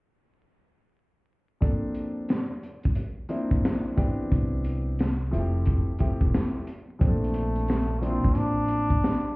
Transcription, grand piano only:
1.60 2.50 F3 medium
1.60 2.50 A#3 medium
1.60 2.51 C4 medium
1.60 2.51 D4 medium
1.60 2.51 A4 medium
3.29 3.94 F3 medium
3.29 3.94 A#3 medium
3.29 3.94 C4 medium
3.29 3.94 D4 medium
3.29 3.95 E4 medium
3.97 5.07 E3 medium
3.97 5.07 B3 medium
3.97 5.07 C4 medium
3.97 5.07 D4 medium
3.97 5.08 G4 medium
5.31 5.90 F3 medium
5.31 5.90 A3 medium
5.31 5.90 C4 medium
5.31 5.90 E4 medium
5.31 5.41 F4 medium
5.39 5.94 G4 medium
5.99 6.64 F3 medium
5.99 6.64 A3 medium
5.99 6.64 C4 medium
5.99 6.64 E4 medium
5.99 6.65 G4 medium
6.99 7.65 A#2 soft
6.99 7.64 F3 medium
6.99 7.65 C4 medium
6.99 7.65 D4 soft
6.99 7.09 G4 soft
7.07 7.69 A4 medium
8.01 8.91 F3 medium
8.01 8.91 A#3 medium
8.01 8.91 C4 medium
8.01 8.91 D4 medium
8.01 8.11 E4 medium
8.09 8.95 F4 medium

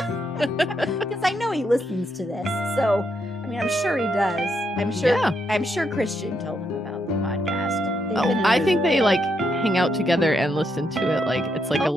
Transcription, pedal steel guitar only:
0.00 0.42 F5 medium
2.46 3.65 F5 medium
3.62 4.00 D#5 medium
3.99 4.38 F5 medium
4.38 5.35 G#5 medium
5.35 5.89 G5 medium
7.48 8.20 F5 medium
8.23 8.96 A5 medium
9.01 9.36 G5 medium
9.39 10.13 F5 medium
10.97 11.77 E5 medium
11.75 11.87 G#5 medium

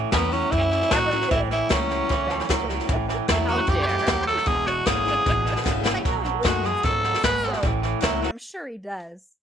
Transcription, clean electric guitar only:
0.00 0.11 A2 medium
0.00 0.11 E3 medium
0.12 0.30 A2 medium
0.12 0.31 F#3 loud
0.32 0.50 A2 medium
0.32 0.50 F#3 medium
0.52 0.70 A2 medium
0.52 0.70 E3 medium
0.72 0.90 A2 medium
0.72 0.90 E3 medium
0.92 1.10 A2 medium
0.92 1.10 F#3 medium
1.11 1.29 A2 medium
1.11 1.29 F#3 medium
1.30 1.49 A2 medium
1.30 1.49 E3 medium
1.51 1.69 A2 medium
1.51 1.69 E3 medium
1.70 1.88 A2 loud
1.70 1.89 F#3 loud
1.90 2.08 A2 medium
1.90 2.09 F#3 medium
2.10 2.28 A2 medium
2.10 2.28 E3 loud
2.30 2.48 A2 medium
2.30 2.48 E3 medium
2.50 2.68 A2 medium
2.50 2.68 F#3 medium
2.69 2.87 A2 medium
2.69 2.88 F#3 medium
2.89 3.07 A2 medium
2.89 3.07 E3 medium
3.08 3.27 A2 medium
3.08 3.27 E3 medium
3.28 3.46 A2 medium
3.28 3.47 F#3 loud
3.48 3.66 A2 medium
3.48 3.66 F#3 medium
3.68 3.86 A2 medium
3.68 3.86 E3 medium
3.88 4.06 A2 medium
3.88 4.06 E3 medium
4.07 4.25 A2 medium
4.07 4.25 F#3 medium
4.27 4.45 A2 medium
4.27 4.45 F#3 medium
4.47 4.65 E2 medium
4.47 4.65 B2 medium
4.66 4.85 E2 medium
4.66 4.85 B2 medium
4.86 5.04 E2 medium
4.86 5.05 C#3 loud
5.06 5.24 E2 medium
5.06 5.24 C#3 medium
5.26 5.44 E2 medium
5.26 5.44 B2 medium
5.45 5.63 E2 medium
5.45 5.64 B2 medium
5.65 5.83 E2 medium
5.65 5.83 C#3 medium
5.85 6.03 E2 medium
5.85 6.03 C#3 medium
6.05 6.23 B2 medium
6.05 6.23 F#3 medium
6.24 6.42 B2 medium
6.24 6.43 F#3 medium
6.44 6.62 B2 medium
6.44 6.62 G#3 medium
6.64 6.82 B2 medium
6.64 6.82 G#3 medium
6.84 7.02 B2 medium
6.84 7.02 F#3 medium
7.04 7.22 B2 medium
7.04 7.22 F#3 medium
7.24 7.42 B2 medium
7.24 7.42 G#3 medium
7.44 7.61 B2 medium
7.44 7.61 G#3 medium
7.63 7.81 A2 medium
7.63 7.81 E3 medium
7.82 8.00 A2 medium
7.82 8.01 E3 medium
8.02 8.20 A2 medium
8.02 8.20 F#3 loud
8.23 8.31 A2 medium
8.23 8.31 F#3 medium

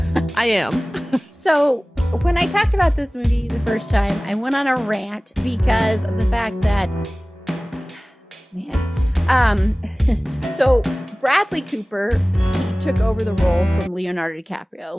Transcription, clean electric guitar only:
0.00 0.25 E3 medium
0.00 0.25 E4 medium
0.00 0.26 G4 medium
0.00 0.26 B4 medium
1.97 2.24 C#4 medium
1.97 2.24 A4 medium
1.97 2.25 B4 medium
3.66 3.93 D3 medium
3.66 3.93 D4 medium
3.66 3.93 F#4 medium
3.66 3.94 E5 medium
5.58 6.60 F#3 medium
5.58 6.60 F#4 medium
5.58 6.61 A4 medium
5.62 6.62 C#5 loud
6.62 7.01 E3 medium
6.62 7.02 E4 medium
6.62 7.02 G4 medium
6.62 7.02 B4 loud
8.73 9.00 C#4 medium
8.73 9.00 A4 medium
8.73 9.01 B4 medium
10.42 10.69 D3 medium
10.42 10.69 D4 medium
10.42 10.69 F#4 medium
10.42 10.70 E5 medium
12.33 13.35 F#3 medium
12.33 13.36 F#4 medium
12.33 13.37 A4 medium
12.38 13.38 C#5 medium
13.38 13.77 E3 medium
13.38 13.78 E4 medium
13.38 13.78 G4 medium
13.38 13.79 B4 medium

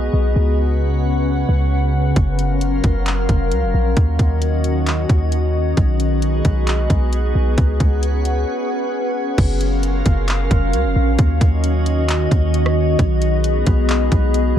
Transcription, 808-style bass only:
0.13 0.35 B1 loud
0.36 1.45 C#2 loud
1.49 2.14 C#2 loud
2.16 2.81 F#1 loud
2.84 3.27 F#1 loud
3.29 3.53 F1 loud
3.52 3.64 C#2 loud
3.63 3.74 F1 loud
3.74 3.96 A#1 loud
3.97 4.18 D#2 loud
4.19 5.06 D#2 loud
5.09 5.74 D#2 loud
5.77 6.42 B1 loud
6.45 6.88 B1 loud
6.90 7.33 B1 loud
7.35 7.57 B1 loud
7.58 7.79 C#2 loud
7.80 8.45 C#2 loud
9.38 10.03 F#1 loud
10.06 10.49 F#1 loud
10.51 10.75 F1 loud
10.73 10.86 C#2 loud
10.85 10.95 F1 loud
10.96 11.18 A#1 loud
11.19 11.40 D#2 loud
11.41 12.28 D#2 loud
12.31 12.96 D#2 loud
12.99 13.64 B1 loud
13.67 14.10 B1 loud
14.12 14.55 B1 loud

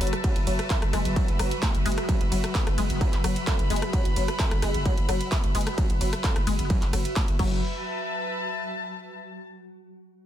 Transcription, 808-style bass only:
0.01 0.13 F#1 loud
0.36 0.46 F#1 medium
0.47 0.59 F#1 loud
0.82 0.93 F#1 medium
0.93 1.05 F#1 loud
1.05 1.16 F#1 medium
1.29 1.39 F#1 medium
1.40 1.51 F#1 loud
1.75 1.85 F#1 medium
1.86 1.97 F#1 loud
2.21 2.31 F#1 medium
2.32 2.43 F#1 loud
2.67 2.77 F#1 medium
2.78 2.89 F#1 loud
2.90 3.01 F#1 medium
3.13 3.24 F#1 medium
3.24 3.36 F#1 loud
3.59 3.70 F#1 medium
3.70 3.82 F#1 loud
4.05 4.16 F#1 medium
4.16 4.28 F#1 loud
4.51 4.62 F#1 medium
4.63 4.74 F#1 loud
4.75 4.85 F#1 medium
4.98 5.08 F#1 medium
5.09 5.20 F#1 loud
5.44 5.54 F#1 medium
5.55 5.66 F#1 loud
5.90 6.00 F#1 medium
6.01 6.13 F#1 loud
6.36 6.46 F#1 medium
6.47 6.58 F#1 loud
6.59 6.70 F#1 medium
6.82 6.92 F#1 medium
6.93 7.05 F#1 loud
7.28 7.39 F#1 medium
7.39 7.61 F#1 loud

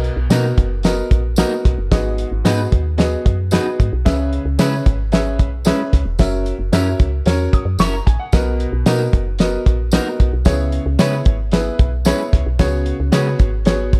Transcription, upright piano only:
0.00 0.54 B2 medium
0.00 0.13 B3 medium
0.00 0.13 F#4 medium
0.00 0.13 A#4 medium
0.00 0.13 D#5 medium
0.31 0.66 B3 medium
0.31 0.66 F#4 medium
0.31 0.66 A#4 medium
0.31 0.66 D#5 medium
0.84 1.19 B3 medium
0.84 1.20 F#4 medium
0.84 1.20 A#4 medium
0.84 1.20 D#5 medium
1.38 1.73 B3 medium
1.38 1.73 F#4 medium
1.38 1.73 A#4 medium
1.38 1.73 D#5 medium
1.91 2.68 G#2 medium
1.91 2.27 B3 medium
1.91 2.27 F#4 medium
1.91 2.27 G#4 medium
1.91 2.27 D#5 medium
2.44 2.80 B3 medium
2.44 2.80 F#4 medium
2.44 2.80 G#4 medium
2.44 2.80 D#5 medium
2.98 3.33 B3 medium
2.98 3.33 F#4 medium
2.98 3.33 G#4 medium
2.98 3.34 D#5 medium
3.51 3.87 B3 medium
3.51 3.87 F#4 medium
3.51 3.87 G#4 medium
3.51 3.87 D#5 medium
4.05 4.81 C#3 medium
4.05 4.40 C#4 medium
4.05 4.40 G#4 medium
4.05 4.41 B4 medium
4.05 4.41 E5 medium
4.59 4.94 C#4 medium
4.59 4.94 G#4 medium
4.59 4.94 B4 medium
4.59 4.94 E5 medium
5.12 5.47 C#4 medium
5.12 5.48 G#4 medium
5.12 5.48 B4 medium
5.12 5.48 E5 medium
5.65 6.01 C#4 medium
5.65 6.01 G#4 medium
5.65 6.01 B4 medium
5.65 6.01 E5 medium
6.19 6.54 C#4 medium
6.19 6.54 F#4 medium
6.19 6.55 A#4 medium
6.19 6.55 E5 medium
6.73 7.08 C#4 medium
6.73 7.08 F#4 medium
6.73 7.08 A#4 medium
6.73 7.08 E5 medium
7.26 7.61 C#4 medium
7.26 7.61 F#4 medium
7.26 7.61 A#4 medium
7.26 7.61 C#5 medium
7.54 7.78 D#6 medium
7.80 7.92 C#6 medium
7.93 8.06 A#5 medium
8.06 8.19 G#5 medium
8.19 8.45 F#5 medium
8.33 9.09 B2 medium
8.33 8.68 B3 medium
8.33 8.68 F#4 medium
8.33 8.68 A#4 medium
8.33 8.68 D#5 medium
8.86 9.22 B3 medium
8.86 9.22 F#4 medium
8.86 9.21 A#4 medium
8.86 9.22 D#5 medium
9.40 9.75 B3 medium
9.40 9.75 F#4 medium
9.40 9.75 A#4 medium
9.40 9.75 D#5 medium
9.92 10.28 B3 medium
9.92 10.28 F#4 medium
9.92 10.28 A#4 medium
9.92 10.28 D#5 medium
10.45 11.22 C#3 medium
10.45 10.81 B3 medium
10.45 10.81 E4 medium
10.45 10.81 G#4 medium
10.45 10.81 C#5 medium
10.99 11.34 B3 medium
10.99 11.34 E4 medium
10.99 11.34 G#4 medium
10.99 11.34 C#5 medium
11.52 11.88 B3 medium
11.52 11.88 E4 medium
11.52 11.88 G#4 medium
11.52 11.88 B4 medium
12.06 12.41 B3 medium
12.06 12.41 E4 medium
12.06 12.41 G#4 medium
12.06 12.41 C#5 medium
12.59 13.36 C#3 medium
12.59 12.95 B3 medium
12.59 12.95 F#4 medium
12.59 12.95 G#4 medium
12.59 12.95 C#5 medium
13.12 13.48 B3 medium
13.12 13.48 F#4 medium
13.12 13.48 G#4 medium
13.12 13.48 C#5 medium
13.66 14.00 B3 medium
13.66 14.00 F#4 medium
13.66 14.00 G#4 medium
13.66 14.00 C#5 medium

